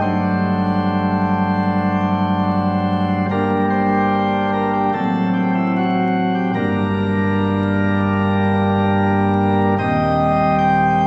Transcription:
0.01 G1 G2 F#3 A3 D4 C5
3.31 G1 G2 G3 A#3 D4 A#4
3.70 C5
4.54 A#4
4.73 G4
4.94 A1 A2 F#3 C4 A4
5.34 G4
5.55 E4
5.77 F#4
6.35 G4
6.55 G1 G2 G3 A#3 D4 A#4
9.79 D#1 D#2 G3 C4 G4 D#5
10.58 G5

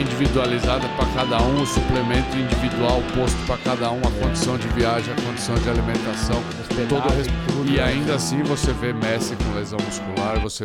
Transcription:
0.05 D3 F#3 A3 D4, ride
0.24 D3 F#3 A3 D4, kick, snare, ride
0.43 D3 F#3 A3 D4 E5, ride
0.62 D3 F#3 A3 D4 E5, kick, snare, ride
0.80 D3 F#3 A3 D4 A5, ride
1.01 D3 F#3 A3 D4, kick, snare, ride
1.18 D3 F#3 A3 D4 B5, ride
1.38 D3 F#3 A3 D4, kick, snare, ride
1.56 C3 G3 C4 E4 C6, ride
1.75 C3 G3 C4 E4 G5, kick, snare, ride
1.94 C3 G3 C4 E4 A5, ride
2.13 C3 G3 C4 E4 G5, kick, snare, ride
2.32 C3 G3 C4 E4 E5, ride
2.52 E3 G3 B3 E4 E5, kick, snare, ride
2.71 E3 G3 B3 E4, ride
2.89 E3 G3 B3 E4, kick, snare, ride
3.09 E3 G3 B3 E4, ride
3.27 E2, kick, snare, crash
3.47 E2, ride
3.65 A#2, snare, ride
3.84 E2, ride
4.03 muted overdriven electric guitar stroke, kick, snare, ride
4.22 E3, kick, ride
4.42 E2, snare, ride
4.60 E2, ride
4.71 kick
4.80 E3, kick, snare, ride
4.99 D3, ride
5.17 B2, snare, ride
5.37 G2, ride
5.56 E2, kick, snare, ride
5.75 kick, ride
5.94 A2, snare, ride
6.13 ride
6.23 kick
6.32 E2, kick, snare, ride
6.51 E2, ride
6.70 A#2, snare, ride
6.89 E2, ride
7.09 muted overdriven electric guitar stroke, kick, snare, ride
7.28 E3, kick, ride
7.48 E2, snare, ride
7.67 E2, ride
7.77 kick
7.85 A#2, kick, snare
8.06 E2, snare
8.44 D3, snare
8.63 kick, snare
9.01 G2, snare
9.22 snare
9.40 E2, kick, snare, crash
9.61 E2
9.79 G2 E5, snare, crash
10.17 A2 G5, snare, crash
10.35 A#2 G5, kick

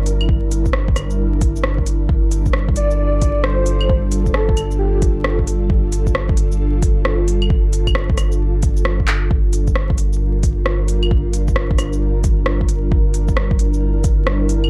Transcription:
Already playing: G1 G3 D4 E4 A#4
0.06 open hi-hat, shaker
0.21 claves
0.29 kick
0.51 open hi-hat, shaker
0.65 kick, shaker
0.73 cross-stick
0.88 kick
0.96 cross-stick, open hi-hat, claves, shaker
1.10 shaker
1.41 kick, open hi-hat, shaker
1.56 shaker
1.63 cross-stick
1.78 kick
1.86 open hi-hat, shaker
2.08 G1 F4 A4, kick
2.31 open hi-hat, shaker
2.46 kick, shaker
2.53 cross-stick
2.69 kick
2.76 D5, open hi-hat, shaker
2.91 shaker
2.99 D5
3.22 kick, open hi-hat, shaker
3.44 C5, cross-stick
3.66 C5, open hi-hat, shaker
3.81 claves
3.89 kick
4.12 open hi-hat, shaker
4.26 kick, shaker
4.34 A4, cross-stick
4.49 kick
4.57 open hi-hat, claves, shaker
4.71 shaker
4.79 G4
4.94 G4
5.02 kick, open hi-hat, shaker
5.24 cross-stick
5.39 kick
5.47 open hi-hat, shaker
5.70 kick
5.92 open hi-hat, shaker
6.07 kick, shaker
6.15 cross-stick
6.29 kick
6.37 open hi-hat, shaker
6.52 shaker
6.82 kick, open hi-hat, shaker
7.05 cross-stick
7.28 open hi-hat, shaker
7.42 claves
7.50 kick
7.73 open hi-hat, shaker
7.87 kick, claves, shaker
7.95 cross-stick
8.10 kick
8.18 cross-stick, open hi-hat, claves, shaker
8.32 shaker
8.63 kick, open hi-hat, shaker
8.77 shaker
8.85 cross-stick
9.00 kick
9.08 clap, open hi-hat, shaker
9.31 G1 G3 D4 F4 A#4, kick
9.53 open hi-hat, shaker
9.67 kick, shaker
9.75 cross-stick
9.90 kick
9.98 open hi-hat, shaker
10.13 shaker
10.43 kick, open hi-hat, shaker
10.66 cross-stick
10.88 open hi-hat, shaker
11.03 claves
11.11 kick
11.33 open hi-hat, shaker
11.48 kick, shaker
11.56 cross-stick
11.71 kick
11.79 cross-stick, open hi-hat, claves, shaker
11.93 shaker
12.24 kick, open hi-hat, shaker
12.46 cross-stick
12.61 kick
12.69 open hi-hat, shaker
12.92 E4, kick
13.14 open hi-hat, shaker
13.28 kick, shaker
13.37 cross-stick
13.51 kick
13.59 open hi-hat, shaker
13.74 shaker
14.04 kick, open hi-hat, shaker
14.27 cross-stick
14.49 open hi-hat, shaker
14.64 claves

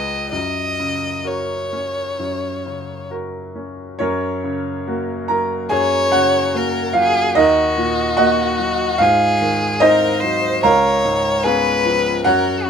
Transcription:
Already playing: C#2 G#4 B4 D#5
0.31 F#2 D#5
0.79 C#3
1.24 F#4 A#4 C#5
1.73 C#4
2.19 F#2
2.66 C#3
3.10 F#4 A#4
3.55 C#4
3.99 F#2 C#4 A#4 C#5
4.44 C#3
4.87 A#3 F#4
5.28 F#3 A#4 A#5
5.69 F#2 G#4 C#5 G#5
6.12 C#3 F#4 C#5 F#5
6.54 A#3 F#4 A#4
6.93 F#3 F4 F5
6.99 G#4
7.35 D#2 D#4 F#4 A#4 D#5
7.77 A#2
8.17 A#3 F#4 D#5 F#5
8.59 F#3
8.98 G#2 F4 G#4 F5
9.41 D#3
9.80 C4 D#4 A#4 C5 D#5
10.20 F#3 C5
10.63 C#2 A#4 C#5 F5 A#5
11.05 G#2
11.44 B3 C#4 G#4 B4 F5 G#5
11.85 F3
12.24 F#2 F#4 A#4 C#5 F#5
12.65 C#3 F#4

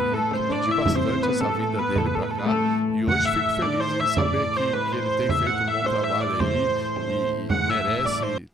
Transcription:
Already playing: A2 E3 B3 B4
0.12 A3 A4
0.31 C5, frame drum
0.49 D4 D5
0.68 E4 E5, frame drum
0.86 E4 E5, frame drum
0.94 C4 C5
1.22 B3 B4
1.41 A3 A4, frame drum
1.59 A3 A4
1.78 B3 B4, frame drum
1.96 A4, frame drum
2.06 B4
2.15 A4, frame drum
2.22 B4
2.30 A4
2.38 B4
2.44 A3 A4
2.51 frame drum
2.90 frame drum
3.07 A2 E3 F#5, frame drum
3.25 E5
3.45 E5, frame drum
3.62 D5, frame drum
3.80 C5
4.00 E5, frame drum
4.17 D5, frame drum
4.54 C5, frame drum
4.73 B4, frame drum
4.92 C5
5.10 frame drum
5.29 E5, frame drum
5.47 F#5
5.67 E5, frame drum
5.84 C5, frame drum
6.03 E5
6.21 D5, frame drum
6.40 C5, frame drum
6.59 frame drum
6.96 frame drum
7.14 frame drum
7.33 frame drum
7.50 A2 E3 F#5, frame drum
7.70 E5
7.87 E5, frame drum
8.05 D5, frame drum
8.23 C5

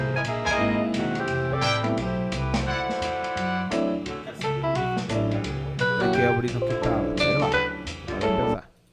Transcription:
Already playing: C2 A#3 E4 G#4 C5
0.15 E4 A#4 D#5 G#5
0.23 A#1, hi-hat pedal, ride
0.27 A#3 D#4 G#4 E5
0.45 E4 A#4 C5 G#5, muted upright bass stroke, kick, crash
0.50 A#3 E4 G#4 D#5
0.58 G#1 G#3 A#3 C4 D#4 E4
0.80 muted upright bass stroke
0.93 E1, hi-hat pedal, ride
0.97 D#3 G#3 C4 F#4
1.15 E3 A3 C4 G4, ride
1.27 F1, ride
1.50 C4 G4 A4 D5, kick
1.61 A1 E4 A4 B4 G5, hi-hat pedal, ride
1.83 G3 A3 B3 C4 E4, ride
1.96 B1, ride
2.00 A3 E4 G4 C5
2.32 C2 A3 E4 G4 B4, hi-hat pedal, ride
2.54 A3 E4 F#4 C5, snare, ride
2.65 D2 E4 C5 D5 F#5
2.88 muted upright bass stroke, snare
3.00 E2, hi-hat pedal, ride
3.22 muted upright bass stroke, ride
3.35 F#2, ride
3.70 E2 F#3 A3 C4 D4 E4, hi-hat pedal, ride
4.04 D2 D3 A3 C#4 F#4, ride
4.39 C#2, hi-hat pedal, ride
4.44 A4
4.63 E4
4.74 B1 F#4, ride
4.97 snare
5.08 A1 F#3 A3 C#4 D4 E4, hi-hat pedal, ride
5.31 E3 B3 C#4 G4, ride
5.43 C#2, ride
5.77 B1 B4, hi-hat pedal, ride
6.00 F#3 A#3 C#4 E4 F#4 G4, ride
6.12 F#1 G4, ride
6.34 muted upright bass stroke
6.46 A#1, hi-hat pedal, ride
6.68 D3 A3 E4, ride
6.81 B1 F#3 C#4 D4 E4 A4, ride
7.16 C#2, hi-hat pedal, ride
7.20 D5
7.29 snare
7.40 A4, snare, ride
7.51 D2 B4, ride
7.85 E2, hi-hat pedal, ride
8.07 D3 G3 A#3 F4, kick, ride
8.20 G2 F#3 A3 C#4 E4 G#4 A4, ride
8.31 F2
8.43 D2 G3 A#3 D4 F4 A4

